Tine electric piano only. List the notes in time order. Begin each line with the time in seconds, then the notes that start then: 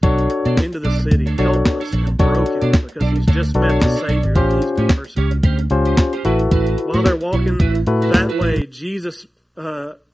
0.03 D4 F#4 A4 C#5
1.39 D4 F#4 A4 C#5
2.19 D4 F#4 A4 C#5
3.55 D4 F#4 A4 B4
3.62 C#5
3.82 D5
4.35 C#4 F4 G4 C5
5.71 C#4 F4 G4 C5
6.25 E4 F#4 A4 B4
7.87 E4 F#4 A4 B4